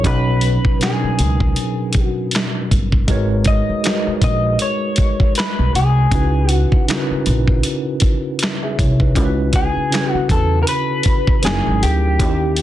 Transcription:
0.03 upright bass B1, tine electric piano B2 F#3 C#4 D#4 B4, clean electric guitar B4, kick, closed hi-hat
0.41 closed hi-hat
0.65 muted upright bass stroke, kick
0.80 tine electric piano B2 F#3 C#4 D4 A#4, clean electric guitar G#4, snare, clap, closed hi-hat
0.89 tine electric piano D#4
1.04 muted upright bass stroke
1.19 upright bass C#2, closed hi-hat
1.40 kick
1.56 closed hi-hat
1.93 kick, closed hi-hat
2.04 clean electric guitar F#4
2.31 closed hi-hat
2.35 snare, clap
2.71 upright bass G1, kick, closed hi-hat
2.92 kick
3.08 upright bass G#1, tine electric piano G#3 D#4 F#4 A#4 B4 C#5, kick, closed hi-hat
3.44 clean electric guitar D#5, kick, closed hi-hat
3.69 muted upright bass stroke
3.83 tine electric piano G#3 D#4 F#4 A#4 B4 D#5, snare, clap, closed hi-hat
4.07 muted upright bass stroke
4.22 upright bass A#1, clean electric guitar D#5, kick, closed hi-hat
4.59 clean electric guitar C#5, closed hi-hat
4.96 kick, closed hi-hat
5.20 kick
5.35 clean electric guitar B4, closed hi-hat
5.39 snare, clap
5.59 upright bass B1
5.74 upright bass C2, clean electric guitar G#4, closed hi-hat
6.11 upright bass C#2, tine electric piano C#3 C#4 D#4 E4 F#4 B4, kick, closed hi-hat
6.49 clean electric guitar F#4, closed hi-hat
6.72 muted upright bass stroke, kick
6.87 tine electric piano C#3 C#4 D#4 E4 F#4 A#4, snare, clap, closed hi-hat
6.98 tine electric piano B4
7.10 muted upright bass stroke
7.26 upright bass A#1, closed hi-hat
7.48 kick
7.63 closed hi-hat
8.00 kick, closed hi-hat
8.39 closed hi-hat
8.43 snare, clap
8.63 tine electric piano G#4 E5
8.78 upright bass C2, tine electric piano E4 C#5, kick, closed hi-hat
9.00 tine electric piano D#4 B4, kick
9.14 upright bass C#2, tine electric piano C#3 C#4 E4 F#4 A#4, kick, closed hi-hat
9.25 tine electric piano B4
9.53 clean electric guitar G#4, kick, closed hi-hat
9.76 muted upright bass stroke
9.90 tine electric piano C#3 C#4 E4 F#4 A4, closed hi-hat
9.95 snare, clap
10.01 tine electric piano B4
10.13 clean electric guitar F#4, muted upright bass stroke
10.29 upright bass E2, clean electric guitar A4, kick, closed hi-hat
10.63 clean electric guitar A#4
10.67 clean electric guitar B4, closed hi-hat
11.03 kick, closed hi-hat
11.27 kick
11.43 upright bass F#1, tine electric piano F#3 C#4 D#4 E4 G#4, clean electric guitar G#4, closed hi-hat
11.47 tine electric piano A#4, snare, clap
11.67 upright bass G#1
11.83 upright bass D2, clean electric guitar G4, closed hi-hat
12.19 upright bass D#2, tine electric piano D#3 A#3 C#4 E4 F#4, kick, closed hi-hat
12.29 tine electric piano G4
12.56 closed hi-hat

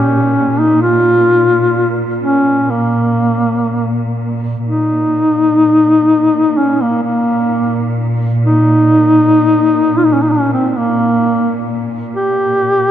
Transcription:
Already playing: cello section A#2, duduk C#4
0.59 duduk D#4
0.82 duduk F4
2.23 duduk C#4
2.71 duduk A#3
4.66 cello section A#2, duduk D#4
6.57 duduk C#4
6.82 duduk A#3
7.03 duduk A#3
8.46 duduk D#4
9.97 duduk F4
10.05 duduk D#4
10.13 duduk C#4
10.23 duduk D#4
10.31 duduk C#4
10.53 duduk C4
10.70 duduk C4
10.78 duduk A#3
12.16 duduk G4

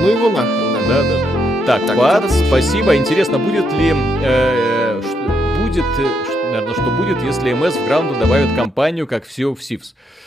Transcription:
Already playing: nylon-string guitar A3 C4 E4 A4, trumpet C5
0.12 nylon-string guitar A3 C4 E4 A4, trumpet A4
0.35 nylon-string guitar A3 C4 E4 A4, trumpet D5
0.61 nylon-string guitar A3 C4 E4 A4
0.76 trumpet C5
0.84 upright bass F1, nylon-string guitar F3 A3 C4 F4 A4
1.24 trumpet A4
1.32 nylon-string guitar A3 C4 F4 A4, trumpet G4
1.61 trumpet A4
1.81 nylon-string guitar A3 C4 F4 A4
2.07 nylon-string guitar C4 F4 A4, trumpet G4
2.19 trumpet G4
2.29 upright bass D2, nylon-string guitar D3 A3 D4 F4 A4, trumpet A4
2.68 trumpet B4
2.79 nylon-string guitar A3 D4 F4 A4, trumpet C5
3.06 nylon-string guitar D4 F4 A4, trumpet A4
3.28 nylon-string guitar A3 D4 F4 A4, trumpet F4
3.55 nylon-string guitar D4 F4 A4
3.66 trumpet G4
3.78 upright bass G1, nylon-string guitar G3 D4 G4 B4
4.17 trumpet A4
4.28 nylon-string guitar G3 D4 G4 B4, trumpet B4
4.54 trumpet B4
4.78 nylon-string guitar G3 D4 G4 B4
5.03 nylon-string guitar D4 G4 B4, trumpet G4
5.15 trumpet G4
5.27 upright bass E1, nylon-string guitar E3 B3 E4 G#4 B4, trumpet G#4
5.78 nylon-string guitar B3 E4 G#4 B4, trumpet B4
6.04 nylon-string guitar E4 G#4 B4, trumpet G#4
6.27 nylon-string guitar E4 G#4, trumpet C5
6.66 trumpet B4
6.76 upright bass B1, nylon-string guitar B3 D4 F4 B4
7.16 trumpet A4
7.25 nylon-string guitar B3 D4 F4 B4, trumpet G4
7.51 nylon-string guitar D4 F4 B4, trumpet A4
7.74 nylon-string guitar B3 D4 F4 B4
8.01 nylon-string guitar D4 F4 B4, trumpet G4
8.12 trumpet G4
8.22 upright bass E2, nylon-string guitar E3 A3 C4 E4 A4, trumpet A4
8.59 trumpet B4

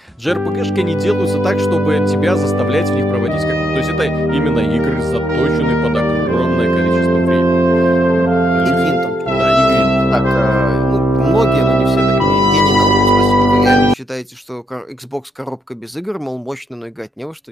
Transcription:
0.27 tuba G2, trombone section D3 G3, french horn section B3 G4, trumpet section G4
0.78 trumpet section B4
2.28 trumpet section D5
3.26 tuba D#2, trombone section D#3, french horn section A#3, trumpet section D#5
4.28 trumpet section A#4
4.79 trumpet section A#4
5.28 trumpet section A#4
5.62 trumpet section A#4
5.95 trumpet section D5
6.27 tuba F2, trombone section C3, french horn section A3 A4, trumpet section C5
7.27 trombone section F3, trumpet section C5
8.28 trumpet section F5
9.26 tuba C2, trombone section G3, french horn section C4, trumpet section E5
10.24 french horn section G4, trumpet section C5
11.22 trumpet section E5
11.96 trumpet section E5
12.20 tuba G1, trombone section D3, french horn section B3, trumpet section B5
13.66 trumpet section G5

